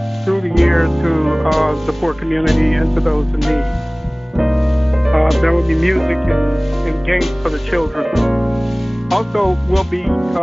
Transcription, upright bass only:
0.00 0.53 A2 medium
0.57 1.48 D2 medium
1.52 2.43 G#1 medium
2.47 3.69 G1 medium
3.73 4.02 A#1 soft
4.04 4.33 B1 medium
4.35 6.21 C2 medium
6.25 7.81 G1 medium
7.85 muted upright bass stroke soft
8.15 9.39 A#1 medium
9.43 9.73 C#2 soft
9.74 10.04 E2 medium
10.06 10.40 D#2 medium

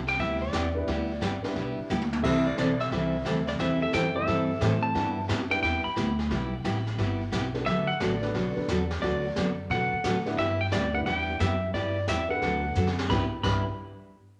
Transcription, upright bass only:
0.00 0.18 C2 medium
0.19 0.52 D2 medium
0.53 0.86 E2 medium
0.87 1.20 D2 medium
1.22 1.42 G1 medium
1.44 muted upright bass stroke soft
1.56 1.76 B1 medium
1.78 muted upright bass stroke soft
1.90 2.23 D2 medium
2.24 2.56 C2 medium
2.57 2.90 B1 medium
2.91 3.24 C2 medium
3.25 3.58 D2 medium
3.59 3.92 E2 medium
3.93 4.26 F#2 medium
4.27 4.60 G2 medium
4.61 4.94 A2 medium
4.95 5.28 G2 medium
5.29 5.62 F#2 loud
5.63 5.83 E2 medium
5.85 muted upright bass stroke soft
5.97 6.30 D2 loud
6.30 6.63 B1 medium
6.64 6.97 A1 medium
6.98 7.31 G1 medium
7.32 7.65 B1 medium
7.66 7.87 D2 medium
7.88 muted upright bass stroke soft
8.00 8.33 A1 medium
8.34 8.55 B1 medium
8.57 muted upright bass stroke soft
8.68 9.01 E2 medium
9.02 9.35 D2 medium
9.36 9.69 F#2 medium
9.70 9.91 B2 medium
9.92 muted upright bass stroke soft
10.04 10.37 A2 medium
10.38 10.71 G2 medium
10.72 11.05 D2 medium
11.06 11.39 E2 medium
11.40 11.73 F#2 medium
11.74 12.07 G2 medium
12.08 12.41 E2 medium
12.42 12.75 D2 medium
12.75 13.08 F#2 medium
13.09 13.22 G1 medium
13.43 13.64 G1 medium

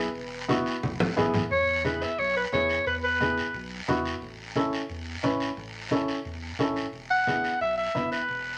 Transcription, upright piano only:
0.48 0.73 B3 medium
0.48 0.73 E4 medium
0.48 0.73 F#4 loud
1.17 1.40 B3 medium
1.17 1.41 E4 medium
1.17 1.41 G#4 loud
1.84 2.08 B3 medium
1.84 2.08 E4 medium
1.84 2.08 G#4 medium
2.53 2.76 B3 medium
2.53 2.77 E4 medium
2.53 2.77 G#4 medium
3.20 3.44 B3 medium
3.20 3.44 E4 medium
3.20 3.44 G#4 medium
3.88 4.12 B3 medium
3.88 4.12 E4 medium
3.88 4.12 F#4 medium
4.56 4.80 C#4 medium
4.56 4.80 E4 medium
4.56 4.80 A4 medium
5.23 5.47 C#4 medium
5.23 5.47 E4 medium
5.23 5.48 B4 medium
5.91 6.15 C#4 medium
5.91 6.15 E4 medium
5.91 6.15 A4 medium
6.59 6.83 C#4 medium
6.59 6.83 E4 medium
6.59 6.83 A4 medium
7.27 7.51 B3 medium
7.27 7.51 E4 medium
7.27 7.51 G#4 medium
7.95 8.18 B3 medium
7.95 8.19 E4 medium
7.95 8.19 B4 medium

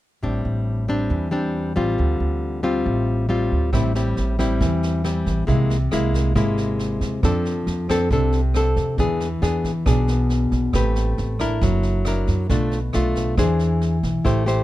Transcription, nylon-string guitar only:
0.23 1.08 A2 soft
0.23 0.85 G3 soft
0.23 0.85 C4 soft
0.23 0.86 D4 medium
0.88 1.29 G3 medium
0.88 1.29 C4 medium
0.88 1.29 D4 medium
1.11 1.96 E3 soft
1.31 1.72 G3 medium
1.31 1.73 C4 medium
1.31 1.73 D4 medium
1.76 2.60 G3 medium
1.76 2.60 C4 medium
1.76 2.61 F4 medium
1.98 2.84 D3 soft
2.63 3.26 G3 medium
2.63 3.26 C4 medium
2.63 3.26 F4 medium
2.84 3.70 A2 soft
3.29 3.70 G3 soft
3.29 3.70 C4 soft
3.29 3.70 F4 soft
3.73 4.59 A2 soft
3.73 3.92 G3 soft
3.73 3.92 C4 soft
3.73 3.92 E4 soft
3.96 4.36 G3 medium
3.96 4.36 C4 medium
3.96 4.36 E4 medium
4.39 5.01 G3 medium
4.39 5.01 C4 medium
4.39 5.02 E4 medium
4.61 5.46 E3 soft
5.05 5.47 G3 medium
5.05 5.47 C4 soft
5.05 5.47 E4 soft
5.47 6.33 C3 soft
5.47 5.76 G#3 soft
5.47 5.76 A#3 soft
5.47 5.76 E4 soft
5.92 6.32 G#3 soft
5.92 6.33 A#3 medium
5.92 6.33 E4 medium
6.36 7.21 C3 medium
6.36 7.20 G#3 soft
6.36 7.20 A#3 soft
6.36 7.20 E4 medium
7.24 8.09 F3 soft
7.24 7.86 C4 soft
7.24 7.86 D4 medium
7.24 7.87 A4 medium
7.90 8.08 C4 medium
7.90 8.08 D4 medium
7.90 8.09 A4 medium
8.12 8.97 C3 soft
8.12 8.40 C4 medium
8.12 8.40 D4 soft
8.12 8.40 A4 medium
8.55 8.97 C4 soft
8.55 8.98 D4 soft
8.55 8.98 A4 medium
8.99 9.85 E3 soft
8.99 9.27 B3 soft
8.99 9.28 D4 medium
8.99 9.28 G#4 medium
9.42 9.71 B3 medium
9.42 9.71 D4 soft
9.42 9.71 G#4 medium
9.86 10.72 B2 soft
9.86 10.71 B3 soft
9.86 10.71 D4 medium
9.86 10.71 G#4 soft
10.74 11.60 A3 soft
10.74 11.37 C4 soft
10.74 11.37 G4 soft
10.74 11.37 B4 soft
11.40 12.03 D4 medium
11.40 12.03 E4 medium
11.40 12.03 A#4 medium
11.63 12.48 F#3 soft
12.07 12.49 D4 soft
12.07 12.49 E4 soft
12.07 12.49 A#4 soft
12.50 13.36 B2 medium
12.50 12.78 A3 soft
12.50 12.79 D4 soft
12.50 12.79 F4 medium
12.94 13.34 A3 medium
12.94 13.35 D4 medium
12.94 13.35 F4 medium
13.38 14.23 E3 soft
13.38 13.97 D4 soft
13.38 13.97 G#4 medium
13.38 13.97 C5 soft
14.25 14.63 A3 medium
14.25 14.44 E4 medium
14.25 14.44 G4 soft
14.25 14.44 C5 medium
14.46 14.63 E4 medium
14.46 14.63 G4 medium
14.46 14.63 C5 medium

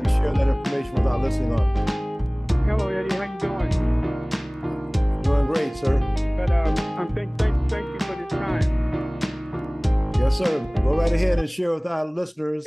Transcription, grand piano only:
0.04 0.76 D#3 loud
0.04 0.76 G#3 medium
0.04 0.77 C4 loud
0.04 0.77 G5 loud
0.94 1.53 D#3 medium
0.94 1.53 G#3 medium
0.94 1.53 C4 medium
0.94 1.53 G4 loud
1.75 2.44 D#3 medium
1.75 2.44 G#3 medium
1.75 2.45 C4 medium
1.75 2.45 G5 loud
2.49 3.21 C2 medium
2.49 3.21 D#3 medium
2.49 3.22 A#3 medium
2.49 3.22 D4 medium
2.49 3.22 F4 loud
3.41 3.98 C2 medium
3.41 3.99 D#3 medium
3.41 3.99 A#3 medium
3.41 3.99 F4 loud
3.41 3.99 D5 medium
4.02 4.60 C2 medium
4.02 4.60 D#3 medium
4.02 4.60 A#3 medium
4.02 4.61 F4 loud
4.02 4.60 D5 medium
4.62 4.92 C2 medium
4.62 4.92 D#3 medium
4.62 4.92 A#3 medium
4.62 4.92 D4 medium
4.62 4.93 F4 medium
4.94 5.66 D#3 loud
4.94 5.66 G#3 medium
4.94 5.67 C4 loud
4.94 5.67 G5 loud
5.84 6.43 D#3 medium
5.84 6.43 G#3 medium
5.84 6.43 C4 medium
5.84 6.43 G4 loud
6.64 7.34 D#3 loud
6.64 7.34 G#3 medium
6.64 7.34 C4 medium
6.64 7.35 G5 loud
7.39 8.11 C2 medium
7.39 8.11 D#3 medium
7.39 8.11 A#3 medium
7.39 8.12 D4 medium
7.39 8.12 F4 loud
8.31 8.88 C2 loud
8.31 8.88 D#3 medium
8.31 8.89 A#3 medium
8.31 8.89 F4 loud
8.31 8.89 D5 medium
8.92 9.49 C2 medium
8.92 9.50 D#3 medium
8.92 9.50 A#3 medium
8.92 9.50 F4 loud
8.92 9.50 D5 medium
9.52 9.82 C2 medium
9.52 9.82 D#3 medium
9.52 9.82 A#3 medium
9.52 9.82 D4 medium
9.52 9.82 F4 medium
9.84 10.56 D#3 loud
9.84 10.56 G#3 medium
9.84 10.56 C4 medium
9.84 10.57 G5 loud
10.74 11.32 D#3 medium
10.74 11.33 G#3 medium
10.74 11.33 C4 medium
10.74 11.33 G4 loud

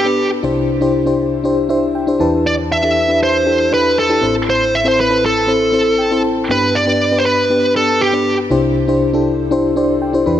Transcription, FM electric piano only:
0.00 0.40 G2 medium
0.00 0.05 B3 medium
0.00 0.05 D4 medium
0.00 0.06 G4 medium
0.00 0.06 B4 medium
0.05 0.31 B3 medium
0.05 0.31 D4 medium
0.05 0.31 G4 medium
0.05 0.31 B4 medium
0.43 2.16 C2 medium
0.43 2.16 C3 medium
0.43 0.68 D4 medium
0.43 0.69 E4 medium
0.43 0.69 G4 medium
0.43 0.69 C5 medium
0.81 0.98 D4 medium
0.81 0.98 E4 medium
0.81 0.98 G4 medium
0.81 0.99 C5 medium
1.06 1.31 D4 medium
1.06 1.32 E4 medium
1.06 1.32 G4 medium
1.06 1.32 C5 medium
1.44 1.61 D4 medium
1.44 1.61 E4 medium
1.44 1.61 G4 medium
1.44 1.62 C5 loud
1.69 1.94 D4 medium
1.69 1.95 E4 medium
1.69 1.95 G4 medium
1.69 1.95 C5 loud
1.69 1.93 E5 medium
1.95 2.19 G5 medium
2.07 2.18 D4 medium
2.07 2.19 E4 medium
2.07 2.19 G4 medium
2.07 2.21 C5 medium
2.20 4.18 E2 medium
2.20 4.18 E3 medium
2.20 2.71 D4 medium
2.20 2.71 E4 medium
2.20 2.71 G4 medium
2.20 2.71 B4 loud
2.20 2.44 A5 medium
2.83 3.00 D4 medium
2.83 3.00 E4 medium
2.83 3.00 G4 medium
2.83 3.01 A4 medium
3.08 3.33 D4 medium
3.08 3.34 E4 medium
3.08 3.34 G4 medium
3.08 3.34 B4 medium
3.46 3.63 D4 medium
3.46 3.63 E4 medium
3.46 3.63 G4 medium
3.46 3.63 A4 medium
3.71 3.97 D4 medium
3.71 3.97 E4 medium
3.71 3.97 G4 medium
3.71 3.97 B4 medium
4.09 4.22 D4 medium
4.09 4.21 E4 medium
4.09 4.22 G4 medium
4.09 4.21 A4 medium
4.21 6.20 A1 medium
4.21 6.20 A2 medium
4.21 4.72 C4 medium
4.21 4.73 E4 medium
4.21 4.73 A4 medium
4.21 4.73 C5 medium
4.84 5.01 C4 medium
4.84 5.02 E4 medium
4.84 5.02 A4 medium
4.84 5.02 C5 medium
5.10 5.35 C4 medium
5.10 5.35 E4 medium
5.10 5.35 A4 medium
5.10 5.36 C5 medium
5.47 5.64 C4 medium
5.47 5.65 E4 medium
5.47 5.65 A4 medium
5.47 5.65 C5 medium
5.72 5.98 C4 medium
5.72 5.98 E4 medium
5.72 5.98 A4 medium
5.72 5.99 C5 medium
5.98 6.22 G5 medium
6.11 6.36 C4 medium
6.11 6.36 E4 medium
6.11 6.36 A4 medium
6.11 6.37 C5 medium
6.24 6.47 A5 medium
6.49 8.47 G2 medium
6.49 6.74 B3 medium
6.49 6.74 D4 medium
6.49 6.74 G4 medium
6.49 6.75 B4 medium
6.86 7.03 B3 medium
6.86 7.03 D4 medium
6.86 7.04 G4 medium
6.86 7.04 B4 medium
7.12 7.37 B3 medium
7.12 7.37 D4 medium
7.12 7.37 G4 medium
7.12 7.37 B4 medium
7.50 7.67 B3 medium
7.50 7.67 D4 medium
7.50 7.67 G4 medium
7.50 7.67 B4 medium
7.75 8.00 B3 medium
7.75 8.00 D4 medium
7.75 8.00 G4 medium
7.75 8.01 B4 medium
8.13 8.38 B3 medium
8.13 8.38 D4 medium
8.13 8.38 G4 medium
8.13 8.38 B4 medium
8.50 10.23 C2 medium
8.50 10.23 C3 medium
8.50 8.75 D4 medium
8.50 8.76 E4 medium
8.50 8.76 G4 medium
8.50 8.76 C5 medium
8.88 9.05 D4 medium
8.88 9.05 E4 medium
8.88 9.05 G4 medium
8.88 9.05 C5 medium
9.13 9.39 D4 medium
9.13 9.39 E4 medium
9.13 9.39 G4 medium
9.13 9.39 A4 medium
9.51 9.68 D4 medium
9.51 9.68 E4 medium
9.51 9.68 G4 medium
9.51 9.69 C5 loud
9.76 10.01 D4 medium
9.76 10.02 E4 medium
9.76 10.02 G4 medium
9.76 10.02 C5 loud
9.76 10.00 D5 medium
10.02 10.25 G5 medium
10.13 10.25 D4 medium
10.13 10.25 E4 medium
10.13 10.26 G4 medium
10.13 10.27 C5 loud
10.26 10.40 E2 medium
10.26 10.40 E3 medium
10.26 10.40 D4 medium
10.26 10.40 E4 medium
10.26 10.40 G4 medium
10.26 10.40 B4 medium
10.26 10.40 B5 medium

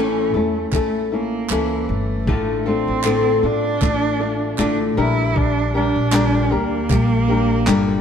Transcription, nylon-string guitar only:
0.00 0.34 A2 medium
0.00 0.34 E3 medium
0.00 0.35 A3 medium
0.00 0.35 C#4 medium
0.00 0.34 E4 medium
0.00 0.33 A4 medium
0.34 0.72 A3 soft
0.34 0.72 C#4 soft
0.34 0.73 E4 soft
0.34 0.73 A4 soft
0.73 1.11 A3 medium
0.73 1.12 C#4 medium
0.73 1.11 E4 medium
0.73 1.11 A4 medium
1.12 1.50 C#4 soft
1.12 1.51 E4 soft
1.12 1.50 A4 soft
1.50 2.27 E3 medium
1.50 2.28 C#4 medium
1.50 2.28 E4 medium
1.50 2.29 A4 medium
2.27 2.66 A2 medium
2.27 2.66 D3 medium
2.27 2.66 A3 medium
2.27 2.66 D4 medium
2.27 2.66 F4 medium
2.27 2.65 A4 medium
2.66 3.04 A3 soft
2.66 3.04 D4 soft
2.66 3.04 F4 soft
2.66 3.04 A4 medium
3.04 3.43 A2 medium
3.04 3.43 D3 medium
3.04 3.43 A3 medium
3.04 3.44 D4 medium
3.04 3.43 F4 medium
3.04 3.42 A4 medium
3.43 3.80 A3 soft
3.43 3.81 D4 soft
3.43 3.82 F4 soft
3.43 3.82 A4 medium
3.81 4.20 A3 medium
3.81 4.20 D4 medium
3.81 4.19 F4 medium
3.81 4.18 A4 medium
4.20 4.57 A3 soft
4.20 4.58 D4 soft
4.20 4.58 F4 soft
4.20 4.58 A4 soft
4.58 4.97 A2 medium
4.58 4.97 D3 medium
4.58 4.97 A3 medium
4.58 4.97 D4 medium
4.58 4.97 F4 medium
4.58 4.97 A4 medium
4.97 5.75 A#2 medium
4.97 5.75 D3 medium
4.97 5.76 G3 medium
4.97 5.74 D4 medium
4.97 5.75 G4 medium
4.97 5.73 A#4 medium
5.74 6.12 G3 soft
5.74 6.12 D4 soft
5.74 6.12 G4 medium
5.74 6.12 A#4 medium
6.12 6.51 A#2 medium
6.12 6.51 D3 medium
6.12 6.52 G3 medium
6.12 6.51 D4 medium
6.12 6.50 G4 medium
6.12 6.50 A#4 medium
6.51 6.88 G3 soft
6.51 6.89 D4 soft
6.51 6.90 G4 medium
6.51 6.90 A#4 medium
6.89 7.28 G3 medium
6.89 7.29 D4 medium
6.89 7.28 G4 medium
6.89 7.27 A#4 medium
7.28 7.66 G3 soft
7.28 7.66 D4 soft
7.28 7.67 G4 soft
7.28 7.67 A#4 medium
7.66 8.00 A#2 medium
7.66 8.00 D3 medium
7.66 8.00 G3 medium
7.66 8.00 D4 medium
7.66 8.00 G4 medium
7.66 8.00 A#4 medium

